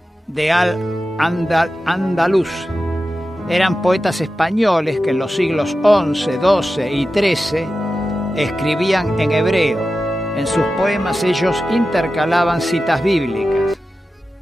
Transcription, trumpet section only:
0.53 1.22 A4 medium
1.26 1.98 E4 medium
1.97 2.08 C#4 medium
2.21 2.32 E4 medium
2.43 2.66 E4 medium
2.67 3.34 E4 medium
3.37 4.39 G#3 medium
4.78 5.45 B4 medium
4.78 5.45 D5 medium
5.49 6.15 B4 medium
5.49 6.15 D5 medium
6.18 6.85 B4 medium
6.18 6.85 D5 medium
6.87 7.55 B4 medium
6.87 7.59 E5 medium
7.60 8.28 B4 medium
7.60 8.28 E5 medium
8.32 9.01 B4 medium
8.32 9.01 E5 medium
9.04 9.74 C#5 medium
9.04 9.71 E5 medium
9.75 10.42 C#5 medium
9.75 10.42 E5 medium
10.45 10.97 C#5 medium
10.45 10.97 E5 medium
11.14 12.52 B4 medium
11.14 12.52 E5 medium
12.57 13.23 B4 medium
12.57 13.23 E5 medium
13.28 13.74 B4 medium
13.28 13.74 D5 medium

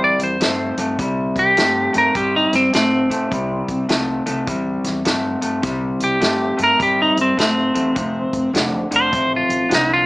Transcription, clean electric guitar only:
0.00 0.36 C3 medium
0.00 0.37 G3 loud
0.40 0.74 C3 medium
0.40 0.74 A3 medium
0.78 0.97 C3 medium
0.78 0.97 A3 medium
0.99 1.53 C3 medium
0.99 1.53 G3 medium
1.57 1.90 C3 medium
1.57 1.90 A3 loud
1.93 2.12 C3 medium
1.93 2.12 A3 medium
2.15 2.68 C3 medium
2.15 2.69 G3 loud
2.73 3.06 C3 medium
2.73 3.06 A3 loud
3.10 3.29 C3 medium
3.10 3.29 A3 medium
3.31 3.85 C3 medium
3.31 3.85 G3 medium
3.89 4.22 C3 medium
3.89 4.22 A3 loud
4.26 4.45 C3 medium
4.26 4.45 A3 loud
4.47 5.01 C3 medium
4.47 5.01 G3 medium
5.05 5.38 C3 medium
5.05 5.39 A3 medium
5.42 5.61 C3 medium
5.42 5.61 A3 medium
5.62 6.17 C3 medium
5.62 6.17 G3 medium
6.20 6.54 C3 medium
6.20 6.54 A3 medium
6.57 6.77 C3 medium
6.57 6.77 A3 medium
6.79 7.33 C3 medium
6.79 7.33 G3 medium
7.37 7.71 C3 medium
7.37 7.71 A3 medium
7.74 7.93 C3 medium
7.74 7.93 A3 medium
7.95 8.49 F2 medium
7.95 8.49 C3 medium
8.54 8.87 F2 medium
8.54 8.87 D3 medium
8.91 9.10 F2 medium
8.91 9.10 D3 medium
9.11 9.66 F2 medium
9.11 9.66 C3 medium
9.69 10.03 F2 medium
9.69 10.03 D3 medium

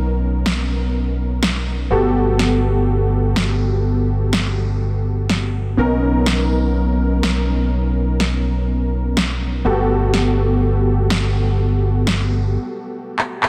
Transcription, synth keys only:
0.00 1.89 B3 medium
0.00 1.89 C#4 medium
0.00 1.89 D#4 medium
0.00 1.89 A#4 medium
1.91 5.76 B3 medium
1.91 5.76 F#4 medium
1.91 5.76 G4 medium
1.91 5.77 A4 medium
5.77 9.63 B3 medium
5.77 9.63 C#4 medium
5.77 9.63 D#4 medium
5.77 9.64 A#4 medium
9.65 13.49 B3 medium
9.65 13.49 F#4 medium
9.65 13.49 G4 medium
9.65 13.49 A4 medium

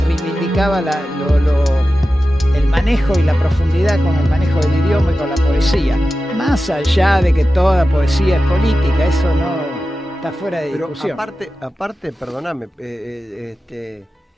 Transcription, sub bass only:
0.00 0.15 C#2 medium
1.29 2.37 C#2 loud
2.40 2.57 C#2 medium
2.59 3.11 G#1 medium
3.14 5.15 E2 medium
5.36 5.53 C#2 medium
5.55 6.07 G#1 medium
6.85 7.18 D#2 medium
7.22 9.40 C#2 loud

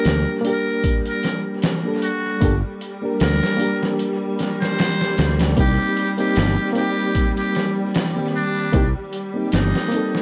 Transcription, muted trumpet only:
0.00 0.40 A#4 medium
0.46 1.00 A#4 loud
1.08 1.42 A#4 medium
2.03 2.58 F#4 medium
3.22 3.93 A#4 loud
4.61 5.44 C5 loud
5.60 6.13 G4 loud
6.20 6.71 G4 loud
6.78 7.32 G4 loud
7.38 7.73 G4 medium
8.36 8.90 D4 loud
9.55 10.22 D#4 loud

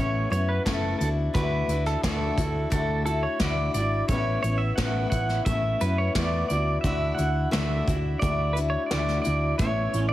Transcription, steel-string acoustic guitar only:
0.00 0.31 A3 soft
0.00 0.31 B3 medium
0.00 0.32 C#4 medium
0.00 0.29 E4 medium
0.30 0.66 B3 soft
0.30 0.66 C#4 soft
0.30 0.66 E4 soft
0.66 1.00 A2 medium
0.66 1.00 A3 medium
0.66 1.01 B3 medium
0.66 1.01 C#4 medium
0.66 0.99 E4 medium
1.00 1.34 D4 soft
1.00 1.35 E4 soft
1.00 1.35 F#4 soft
1.34 1.69 D3 medium
1.34 1.69 A3 medium
1.34 1.69 D4 medium
1.34 1.68 E4 medium
1.34 1.70 F#4 medium
1.69 2.03 D4 soft
1.69 2.04 E4 soft
1.69 2.03 F#4 soft
2.04 2.38 D3 medium
2.04 2.38 A3 medium
2.04 2.38 D4 medium
2.04 2.37 E4 medium
2.04 2.38 F#4 medium
2.38 2.71 D4 soft
2.38 2.72 E4 soft
2.38 2.72 F#4 soft
2.70 3.06 A3 medium
2.70 3.06 D4 medium
2.70 3.07 F#4 medium
2.74 3.04 E4 medium
3.05 3.41 D4 soft
3.05 3.40 E4 medium
3.05 3.42 F#4 soft
3.41 3.76 D3 medium
3.41 3.76 A3 medium
3.41 3.76 D4 medium
3.41 3.75 E4 medium
3.41 3.76 F#4 medium
3.76 4.11 D4 soft
3.76 4.10 E4 medium
3.76 4.11 F#4 soft
4.11 4.44 A2 medium
4.11 4.45 A3 medium
4.11 4.44 B3 medium
4.11 4.45 C#4 medium
4.11 4.43 E4 medium
4.44 4.79 B3 soft
4.44 4.78 C#4 soft
4.44 4.78 E4 soft
4.78 5.13 A2 medium
4.78 5.13 A3 medium
4.78 5.14 B3 medium
4.78 5.13 C#4 medium
4.78 5.12 E4 medium
5.13 5.48 B3 soft
5.13 5.49 C#4 soft
5.13 5.47 E4 soft
5.48 5.82 A3 medium
5.48 5.81 B3 medium
5.48 5.82 C#4 soft
5.48 5.79 E4 medium
5.81 6.16 B3 soft
5.81 6.17 C#4 soft
5.81 6.15 E4 soft
6.17 6.50 A2 medium
6.17 6.50 A3 medium
6.17 6.51 B3 medium
6.17 6.49 E4 medium
6.50 6.84 D4 soft
6.50 6.84 E4 soft
6.50 6.84 F#4 soft
6.84 7.18 D3 medium
6.84 7.19 A3 medium
6.84 7.19 D4 medium
6.84 7.16 E4 medium
6.84 7.18 F#4 medium
7.18 7.51 D4 soft
7.18 7.52 E4 soft
7.18 7.51 F#4 soft
7.51 7.86 D3 medium
7.51 7.86 A3 medium
7.51 7.87 D4 medium
7.51 7.86 E4 medium
7.51 7.87 F#4 medium
7.87 8.20 D4 soft
7.87 8.22 E4 soft
7.87 8.22 F#4 soft
8.21 8.56 A3 medium
8.21 8.56 D4 medium
8.21 8.54 E4 medium
8.21 8.56 F#4 medium
8.55 8.90 D4 soft
8.55 8.90 E4 soft
8.55 8.90 F#4 soft
8.91 9.25 D3 medium
8.91 9.25 A3 medium
8.91 9.25 D4 medium
8.91 9.22 E4 medium
8.91 9.24 F#4 medium
9.24 9.60 D4 soft
9.24 9.59 E4 soft
9.24 9.60 F#4 soft
9.60 9.94 A2 medium
9.60 9.94 A3 medium
9.60 9.94 B3 medium
9.60 9.95 C#4 medium
9.60 9.93 E4 medium
9.94 10.12 B3 soft
9.94 10.12 C#4 soft
9.94 10.12 E4 soft

